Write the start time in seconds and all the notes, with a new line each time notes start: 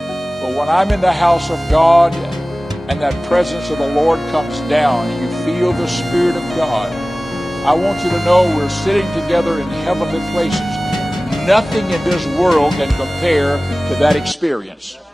Already playing: F#2 C#3 F#3 A#3 C#4 A#4 D#5
0.09 F#4, closed hi-hat
0.50 C#4, closed hi-hat
0.89 C#2 C#3 G#3 C#4 F4 F5, kick, closed hi-hat
1.29 G#2, closed hi-hat
1.70 C#3, kick, closed hi-hat
2.11 F3 C5, snare
2.31 snare
2.51 G#3
2.70 mid tom
2.90 F3 D#5, mid tom
3.11 floor tom
3.28 A#1 A#2 A#3 C#4 A#4
3.72 C#4
4.10 F4 C#5
4.51 C#4 C5
4.90 F3
5.31 C#4 D#5
5.70 F1 F2 F5
6.11 C#4
6.50 F4 D#5
6.91 C#4 C#5
7.32 F3
7.71 C#4 F5
8.10 G#1 G#2 G#3 D#4 C#5
8.50 C#4
8.91 D#4 D#5
9.29 C#4 C#5
9.69 D#3 D#5
10.10 C#4 F5
10.51 D#1 D#2 F#5, snare
10.92 C#4, snare
11.12 snare
11.30 D#4 F5, snare
11.70 C#4 C#5, snare
11.91 snare
12.11 D#3, snare
12.50 C#4 F5, snare
12.71 snare
12.89 F#1 F#2 F#3 A#4, kick, ride
13.29 F#3, ride
13.69 A#3 D#5, ride
14.09 F#3 F#5, snare, ride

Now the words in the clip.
But when I'm in the house of God and that presence of the Lord comes down and you feel the Spirit of God, I want you to know we're sitting together in heavenly places. Nothing in this world can compare to that experience.